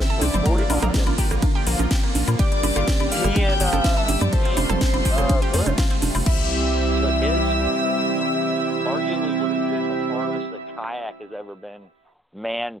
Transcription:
Already playing: C3 E3 G3 E4 E5 E6
0.10 A4
0.21 C2 C4 D5 D6, open hi-hat, high conga, cabasa
0.34 G1 C4, closed hi-hat, mid tom, cabasa, high woodblock
0.45 D3 F3 A#3 D4 F4 A#4 D5, kick, closed hi-hat, ride, cabasa
0.58 A#3, closed hi-hat
0.70 A#1 A#3, open hi-hat, high conga, cabasa, high woodblock
0.82 A#1 A#4, cross-stick, closed hi-hat, mid tom, cabasa
0.94 A#3, kick, snare, closed hi-hat, ride, cabasa
1.07 A#1 A#3, closed hi-hat, high conga, high woodblock
1.18 A#3 D4 F4 G4 D5, kick, open hi-hat, cabasa
1.31 A#1 A#3, cross-stick, closed hi-hat, cabasa
1.42 A#3, kick, closed hi-hat, ride, high conga, cabasa
1.55 G4
1.67 A#1 A#3, open hi-hat, cabasa
1.79 A#1 A#3, closed hi-hat, high conga, cabasa
1.91 G4, kick, snare, closed hi-hat, ride, cabasa
2.04 A#3
2.15 A#1, open hi-hat, high conga, cabasa
2.28 A#2 A#3, closed hi-hat, cabasa, high woodblock
2.39 D3 G3 A#3 D4 G4 D5 D6, kick, closed hi-hat, ride, cabasa
2.52 G3, closed hi-hat
2.63 G1 G3, open hi-hat, high conga, cabasa, high woodblock
2.76 G1 F4, cross-stick, closed hi-hat, cabasa
2.88 G3, kick, snare, closed hi-hat, ride, cabasa
3.00 G1 G3, closed hi-hat, high conga, high woodblock
3.12 A#3 D4 G4 D5 F5 F6, open hi-hat, cabasa
3.24 G1 G3, cross-stick, closed hi-hat, cabasa
3.36 G4 G5 G6, kick, closed hi-hat, ride, high conga, cabasa
3.49 G3, snare
3.60 G1 G3, open hi-hat, cabasa
3.73 G1 A4, cross-stick, closed hi-hat, high conga, cabasa
3.84 G3 E5 E6, kick, snare, closed hi-hat, ride, cabasa
3.97 A4
4.08 G1 G3, open hi-hat, high conga, cabasa
4.21 G2 G3 D5 D6, closed hi-hat, mid tom, cabasa, high woodblock
4.33 C3 A3 F4 G4 A4 C5 C6, kick, closed hi-hat, ride, cabasa
4.45 C4, closed hi-hat
4.57 F1 C4, open hi-hat, high conga, cabasa, high woodblock
4.69 F1 A4, cross-stick, closed hi-hat, mid tom, cabasa
4.81 C4, kick, snare, closed hi-hat, ride, cabasa
4.94 F1 C4, closed hi-hat, high conga, high woodblock
5.05 A3 F4 G4 C5, kick, open hi-hat, cabasa
5.18 F1 C4, cross-stick, closed hi-hat, cabasa
5.29 C4, kick, closed hi-hat, ride, high conga, cabasa
5.42 G4, closed hi-hat
5.54 F2 C4, open hi-hat, cabasa
5.66 F1 C4, closed hi-hat, high conga, cabasa
5.78 F4, kick, snare, closed hi-hat, ride, cabasa
5.91 C4, closed hi-hat
6.02 F1, open hi-hat, high conga, cabasa
6.15 F1 C4, open hi-hat, cabasa, high woodblock
6.26 C2 E3 G3 C4 E4 G4 E5 E6, kick, crash

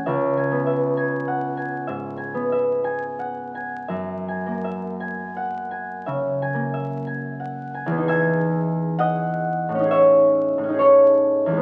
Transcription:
Already playing: A3 C#4 C#5 G#5
0.06 C#2 E5
0.37 G#5
0.52 B3
0.66 E5
0.97 G#5
1.28 F#5
1.57 G#5
1.87 G#2 E5
2.17 G#5
2.34 B3
2.52 E5
2.84 G#5
3.19 F#5
3.55 G#5
3.88 F#2 E5
4.28 G#5
4.46 A#3
4.64 E5
5.00 G#5
5.37 F#5
5.71 G#5
6.06 C#3 E5
6.42 G#5
6.54 A#3
6.74 E5
7.07 G#5
7.40 F#5
7.74 G#5
7.86 E2
7.91 B3
7.97 D#4
8.03 G#4
8.08 E5 G#5
8.99 D#5 F#5
9.69 A2
9.75 C#4
9.80 D#4
9.85 G#4
9.91 C#5 E5
10.58 A2
10.63 C#4
10.69 D#4
10.74 G#4
10.79 A4 C#5
11.46 E2
11.52 G#3
11.57 B3

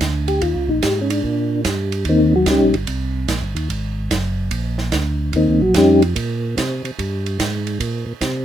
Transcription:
0.01 D2, kick, snare, hi-hat pedal, ride
0.28 G4, ride
0.41 D#2 F4, kick, ride
0.55 C#2
0.68 A#1 D#4
0.82 G#2 G4, kick, snare, hi-hat pedal, ride
1.01 C#4
1.10 D4, ride
1.24 A#2, kick
1.65 G2, kick, snare, hi-hat pedal, ride
1.92 ride
2.05 D#2, kick, ride
2.09 D#3 A#3 C4 D#4
2.36 F#3 F#4
2.46 C#2, kick, snare, hi-hat pedal, ride
2.50 G3 C#4 D#4 G4
2.60 A#1
2.74 G1, ride
2.87 C2, kick, ride
3.28 A#1, kick, snare, hi-hat pedal, ride
3.42 G1
3.55 D#2, ride
3.69 G#1, kick, ride
4.10 F#1, kick, snare, hi-hat pedal, ride
4.51 A#1, kick, ride
4.78 snare
4.92 D2, kick, snare, hi-hat pedal, ride
5.33 D#2 D#3 A#3 C4 D#4, kick, ride
5.48 C#2
5.61 A#1 F#3 F#4
5.74 F2 G3 C#4 D#4 G4, kick, snare, hi-hat pedal, ride
6.02 ride
6.15 A#2, kick, ride
6.57 C3, kick, snare, hi-hat pedal, ride
6.84 C3, ride
6.98 G2, kick, ride
7.26 ride
7.39 G#2, kick, snare, hi-hat pedal, ride
7.67 ride
7.80 A#2, kick, ride
8.06 A#2
8.21 C3, kick, snare, hi-hat pedal, ride

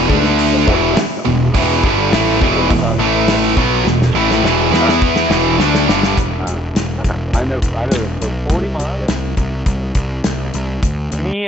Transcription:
0.08 D2 D3 A3 D4, kick
0.24 snare
0.39 open hi-hat
0.67 E1 E2 B2 E3, kick
0.96 muted distorted electric guitar stroke, muted picked electric bass stroke, snare, open hi-hat
1.25 E1 E2 B2
1.55 E1 E2 B2 E3, kick, open hi-hat
1.84 G1 G2 D3 G3, kick
2.12 A1 A2 E3 A3, snare, open hi-hat
2.41 E1 E2 B2 E3, kick
2.69 E1 E2 B2, kick, open hi-hat
2.98 A1 A2 E3 A3
3.28 snare, open hi-hat
3.56 B1 B2 F#3 B3, kick
3.84 E1 E2 B2, snare
4.02 snare
4.14 A1 A2 E3 A3
4.31 snare
4.43 E1 E2 B2 E3, snare
4.71 E2 E3 B3 E4, snare
4.89 snare
5.02 kick
5.16 snare
5.29 E1 E2 B2 E3, snare
5.59 D2 D3 A3 D4, snare
5.75 snare
5.87 G1 G2 D3 G3, snare
6.03 snare
6.17 E1, kick, closed hi-hat
6.47 E1, closed hi-hat
6.75 E1, snare, closed hi-hat
7.04 E1, kick, closed hi-hat
7.33 E1, kick, closed hi-hat
7.62 E1, kick, closed hi-hat
7.91 E1, snare, closed hi-hat
8.22 B1, closed hi-hat
8.50 C2, kick, closed hi-hat
8.79 C2, closed hi-hat
9.08 C2, snare, closed hi-hat
9.37 C2, kick, closed hi-hat
9.66 C2, kick, closed hi-hat
9.95 C2, kick, closed hi-hat
10.24 C2, snare, closed hi-hat
10.54 C2, closed hi-hat
10.83 D2, kick, closed hi-hat
11.12 D2, closed hi-hat

